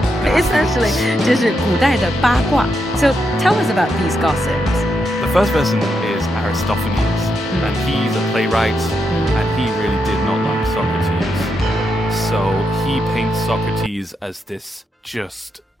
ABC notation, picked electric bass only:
X:1
M:6/8
L:1/16
Q:3/8=52
K:Ador
V:1 name="Picked electric bass" clef=bass
A,,,2 z C,,2 A,,2 z E,,2 F,,,2 | A,,,2 z C,,2 A,,2 z E,,2 F,,,2 | A,,,2 z C,,2 A,,2 z E,,2 F,,,2 | A,,,2 z C,,2 A,,2 z E,,2 F,,,2 |
A,,,2 z C,,2 A,,2 z E,,2 F,,,2 | A,,,12 |]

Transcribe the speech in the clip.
Essentially, So tell us about these gossips. The first person is Aristophanes, mm. and he's a playwright, mm. and he really did not like Socrates. So he paints Socrates as this just